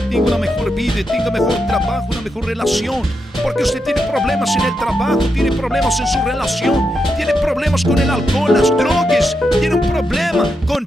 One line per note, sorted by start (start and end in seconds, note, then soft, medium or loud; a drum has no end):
0.00 0.25 C2 medium
0.00 0.25 C5 medium
0.14 0.25 A#3 medium
0.14 0.25 C4 soft
0.14 0.26 D#4 medium
0.14 0.26 G#4 medium
0.26 0.56 F1 medium
0.26 0.46 D5 medium
0.26 kick soft
0.26 snare soft
0.26 hi-hat pedal soft
0.45 0.58 D#5 medium
0.45 snare soft
0.57 0.87 G1 medium
0.57 brush sweep soft
0.57 kick soft
0.57 snare soft
0.61 0.77 A#4 soft
0.88 1.05 A1 medium
0.88 kick soft
0.88 snare medium
0.88 hi-hat pedal soft
1.06 1.48 E5 medium
1.06 muted upright bass stroke soft
1.06 snare soft
1.18 1.48 A#1 medium
1.18 brush sweep soft
1.18 kick soft
1.18 snare soft
1.37 1.48 A#3 medium
1.37 1.49 D4 medium
1.37 1.49 F4 medium
1.37 1.49 A4 medium
1.49 1.79 C2 medium
1.49 1.69 F5 medium
1.49 kick soft
1.49 snare soft
1.49 hi-hat pedal soft
1.68 1.81 G5 medium
1.68 kick soft
1.68 snare soft
1.80 2.10 B1 medium
1.80 1.94 F5 medium
1.80 brush sweep soft
1.80 kick soft
1.80 snare soft
2.11 2.41 D2 medium
2.11 kick soft
2.11 snare soft
2.11 hi-hat pedal soft
2.41 2.71 E2 medium
2.41 brush sweep soft
2.41 kick soft
2.41 snare soft
2.61 2.72 B3 soft
2.61 2.72 D4 soft
2.61 2.72 F#4 soft
2.61 2.73 G#4 soft
2.72 2.83 G#2 medium
2.72 snare soft
2.72 hi-hat pedal soft
2.83 2.92 E2 soft
2.91 3.03 D2 soft
2.91 snare soft
3.03 3.33 A2 medium
3.03 brush sweep soft
3.03 kick soft
3.03 snare soft
3.03 ride medium
3.34 3.64 A#2 medium
3.34 3.54 D5 medium
3.34 kick soft
3.34 snare soft
3.34 hi-hat pedal soft
3.56 3.66 B4 medium
3.65 3.83 C3 medium
3.65 3.85 C5 medium
3.65 brush sweep soft
3.65 kick soft
3.65 snare soft
3.84 3.97 D5 medium
3.84 muted upright bass stroke soft
3.96 4.26 A2 medium
3.96 4.16 E5 medium
3.96 kick soft
3.96 snare soft
3.96 hi-hat pedal soft
4.15 4.27 G5 medium
4.15 snare soft
4.27 4.57 G2 medium
4.27 4.46 F5 medium
4.27 brush sweep soft
4.27 kick soft
4.27 snare soft
4.47 4.58 A5 medium
4.57 4.75 F2 medium
4.57 4.77 C6 medium
4.57 kick soft
4.57 snare medium
4.57 hi-hat pedal soft
4.77 4.90 A#5 medium
4.77 muted upright bass stroke soft
4.77 snare soft
4.88 5.19 C2 medium
4.88 5.19 A5 medium
4.88 brush sweep soft
4.88 kick soft
4.88 snare soft
5.07 5.18 A#3 medium
5.07 5.19 D4 medium
5.07 5.19 E4 medium
5.07 5.19 G4 medium
5.19 5.49 A#1 medium
5.19 kick soft
5.19 snare soft
5.19 hi-hat pedal soft
5.38 5.49 A3 soft
5.38 5.49 C4 soft
5.38 5.49 E4 soft
5.38 5.50 G4 medium
5.38 snare soft
5.50 5.80 A1 medium
5.50 brush sweep soft
5.50 kick soft
5.50 snare soft
5.71 5.82 F5 medium
5.81 6.11 G1 medium
5.81 6.00 A5 medium
5.81 kick soft
5.81 snare soft
5.81 hi-hat pedal medium
6.00 6.13 F#5 medium
6.00 snare soft
6.12 6.42 A1 medium
6.12 6.31 G5 medium
6.12 brush sweep soft
6.12 kick soft
6.12 snare soft
6.34 6.44 C5 medium
6.42 6.72 A#1 medium
6.42 6.62 E5 medium
6.42 kick soft
6.42 snare soft
6.42 hi-hat pedal soft
6.52 snare soft
6.61 6.72 A3 soft
6.61 6.73 C4 soft
6.61 snare soft
6.63 6.73 E4 soft
6.63 6.73 G4 medium
6.63 6.75 G5 medium
6.63 snare soft
6.73 6.83 C2 medium
6.73 6.93 A5 medium
6.73 brush sweep soft
6.73 kick soft
6.73 snare soft
6.83 6.94 A1 medium
6.94 7.04 F1 medium
6.94 7.06 G5 medium
7.04 7.34 D2 medium
7.04 7.25 E5 medium
7.04 kick soft
7.04 snare soft
7.04 hi-hat pedal medium
7.23 7.65 D5 medium
7.23 snare soft
7.35 7.65 E2 medium
7.35 brush sweep soft
7.35 kick soft
7.35 snare soft
7.66 7.96 F2 medium
7.66 hi-hat pedal soft
7.66 mid tom soft
7.84 8.25 A#2 soft
7.84 8.25 A3 soft
7.84 8.26 C4 soft
7.84 8.26 D4 soft
7.84 8.26 F4 medium
7.84 mid tom soft
7.96 8.27 A#2 medium
7.96 brush sweep soft
7.96 kick medium
7.96 snare soft
7.96 crash medium
8.28 8.58 G2 medium
8.28 kick soft
8.28 snare medium
8.28 hi-hat pedal medium
8.46 8.87 A3 medium
8.46 8.88 C4 medium
8.46 8.88 D4 medium
8.46 8.88 F4 medium
8.46 8.59 G#4 medium
8.46 snare soft
8.58 8.88 A2 medium
8.58 8.79 A4 medium
8.58 brush sweep soft
8.58 kick soft
8.58 snare soft
8.79 8.90 C5 medium
8.89 9.19 F2 medium
8.89 9.08 F5 medium
8.89 kick soft
8.89 snare medium
8.89 hi-hat pedal soft
9.08 9.21 D5 medium
9.08 snare soft
9.20 9.50 D#2 medium
9.20 9.40 D#5 medium
9.20 brush sweep soft
9.20 kick soft
9.20 snare soft
9.41 9.52 B4 medium
9.51 9.81 B1 medium
9.51 9.70 G#4 medium
9.51 kick soft
9.51 snare medium
9.51 hi-hat pedal medium
9.72 10.00 F4 medium
9.82 10.12 C#2 medium
9.82 brush sweep soft
9.82 kick soft
9.82 snare soft
10.12 10.30 F2 medium
10.12 kick soft
10.12 snare medium
10.12 hi-hat pedal soft
10.32 10.43 G3 medium
10.32 10.43 A3 medium
10.32 10.43 D4 medium
10.32 10.44 F4 medium
10.32 muted upright bass stroke soft
10.32 snare soft
10.43 10.73 D#2 medium
10.43 brush sweep soft
10.43 kick soft
10.43 snare soft
10.62 kick medium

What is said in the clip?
tenga una mejor vida, tenga mejor trabajo, una mejor relación. Porque usted tiene problemas en el trabajo, tiene problemas en su relación, tiene problemas con el alcohol, las drogas, tiene un problema con